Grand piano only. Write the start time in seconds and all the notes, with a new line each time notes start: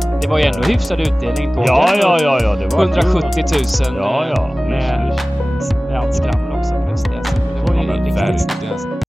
Already playing: F4 F5
0.12 C#4 C#5
0.43 B3 B4
0.64 C#4 C#5
1.05 C#4 C#5
1.26 D#4 D#5
1.57 F4 F5
1.77 C#4 C#5
2.09 B3 B4
2.29 C#4 C#5
2.71 C#4 C#5
2.91 D#4 D#5
3.22 F4 F5
3.43 C#4 C#5
3.74 B3 B4
3.95 C#4 C#5
4.36 C#4 C#5
4.57 D#4 D#5
4.88 F4 F5
5.09 C#4 C#5
5.40 B3 B4
5.60 C#4 C#5
6.01 C#4 C#5
6.22 D#4 D#5
6.54 F4 F5
6.74 C#4 C#5
7.05 B3 B4
7.26 C#4 C#5
7.67 C#4 C#5
7.88 D#4 D#5
8.19 F4 F5
8.39 C#4 C#5
8.71 B3 B4
8.91 C#4 C#5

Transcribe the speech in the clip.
det var ju ändå Eh, hyfsad utdelning. Golden Ja, ja, ja, ja, det var 170 000 Ja, eh, ja, med, visst. med allt skrammel också plus det. Så det var ju Ja, riktigt verkligen. snyggt.